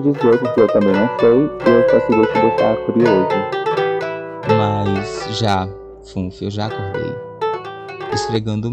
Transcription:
0.00 0.13 B2 medium
0.00 0.16 E3 soft
0.00 0.16 B3 medium
0.00 0.17 G4 medium
0.14 0.87 B2 soft
0.14 0.90 D#3 soft
0.18 0.91 B3 soft
0.18 0.32 A4 medium
0.32 0.44 B4 medium
0.45 0.57 D#5 medium
0.58 0.68 C5 medium
0.68 0.81 D#5 medium
0.81 0.93 C5 medium
0.88 1.59 B2 medium
0.88 1.61 F#3 soft
0.92 1.63 B3 soft
0.92 1.17 D4 medium
0.92 1.17 B4 medium
1.19 1.64 F#4 medium
1.19 1.64 D5 medium
1.60 2.29 C3 medium
1.60 2.31 E3 medium
1.60 2.33 C4 soft
1.66 1.88 E4 medium
1.66 1.88 C5 loud
1.88 2.11 D4 medium
1.88 2.11 B4 loud
2.12 2.24 A4 medium
2.23 2.36 B4 medium
2.29 3.01 D3 medium
2.29 2.99 F#3 soft
2.33 3.03 A3 soft
2.33 2.58 C4 medium
2.33 2.58 A4 loud
2.58 3.03 F#4 medium
2.58 3.04 C5 loud
3.00 3.71 D#3 medium
3.00 3.72 F#3 medium
3.04 3.30 A3 medium
3.04 3.29 D#4 medium
3.04 3.28 B4 loud
3.30 3.52 C4 medium
3.30 3.52 A4 loud
3.52 3.65 G4 medium
3.66 3.76 A4 loud
3.71 4.43 E3 medium
3.71 4.45 G3 medium
3.77 3.99 B3 medium
3.77 4.00 G4 loud
4.01 4.46 E4 medium
4.01 4.47 B4 loud
4.43 5.17 D3 medium
4.43 5.17 F#3 medium
4.49 4.83 C4 medium
4.49 4.84 A4 loud
4.86 4.98 G4 medium
4.96 5.21 A3 medium
4.96 5.20 F#4 medium
5.15 6.63 G2 medium
5.15 6.63 G3 soft
5.20 5.92 B3 medium
5.20 5.92 G4 medium
6.62 8.02 E2 soft
6.62 8.05 G3 soft
6.68 8.09 B3 soft
6.68 6.94 G4 medium
6.94 7.40 B4 medium
7.41 7.54 A4 medium
7.54 7.66 F#4 medium
7.65 7.89 G4 medium
7.88 8.01 F#4 medium
8.00 8.36 F#2 soft
8.00 8.12 G4 medium
8.06 8.36 F#3 soft
8.06 8.36 A3 soft
8.12 8.36 G#4 medium

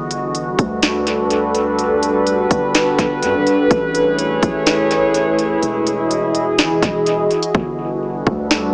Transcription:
0.00 0.56 G1 loud
0.00 3.67 G3 medium
0.00 3.67 D4 medium
0.00 3.67 F#4 medium
0.00 3.67 A4 medium
0.00 5.59 B4 medium
0.11 closed hi-hat medium
0.35 closed hi-hat medium
0.59 2.47 D2 loud
0.59 kick loud
0.59 closed hi-hat medium
0.82 snare loud
0.82 closed hi-hat medium
1.07 closed hi-hat medium
1.30 closed hi-hat medium
1.55 closed hi-hat medium
1.79 closed hi-hat medium
2.03 closed hi-hat medium
2.27 closed hi-hat medium
2.51 2.97 G1 loud
2.51 kick loud
2.51 closed hi-hat medium
2.75 snare loud
2.75 closed hi-hat medium
2.99 3.24 G1 loud
2.99 kick medium
2.99 closed hi-hat medium
3.23 3.36 G2 loud
3.23 closed hi-hat medium
3.35 3.46 G1 loud
3.47 closed hi-hat medium
3.71 4.40 A1 loud
3.71 5.61 A3 medium
3.71 7.51 E4 medium
3.71 5.61 G#4 medium
3.71 5.61 C#5 medium
3.71 kick loud
3.71 closed hi-hat medium
3.95 closed hi-hat medium
4.19 closed hi-hat medium
4.43 5.59 A1 loud
4.43 kick loud
4.43 closed hi-hat medium
4.66 snare loud
4.66 closed hi-hat medium
4.91 closed hi-hat medium
5.14 closed hi-hat medium
5.39 closed hi-hat medium
5.62 6.60 E1 loud
5.62 7.53 E3 medium
5.62 8.74 F#4 medium
5.62 7.53 G#4 medium
5.62 7.53 D#5 medium
5.62 closed hi-hat medium
5.87 closed hi-hat medium
6.11 closed hi-hat medium
6.35 closed hi-hat medium
6.58 6.72 G#1 loud
6.58 snare loud
6.58 closed hi-hat medium
6.70 6.82 E1 medium
6.82 7.29 E1 loud
6.82 kick loud
6.82 closed hi-hat medium
7.06 closed hi-hat medium
7.31 closed hi-hat soft
7.43 closed hi-hat medium
7.54 8.24 G1 loud
7.54 8.74 G3 medium
7.54 8.74 D4 medium
7.54 8.74 A4 medium
7.54 8.74 B4 medium
7.54 kick loud
8.27 8.74 D2 loud
8.27 kick medium
8.51 snare loud

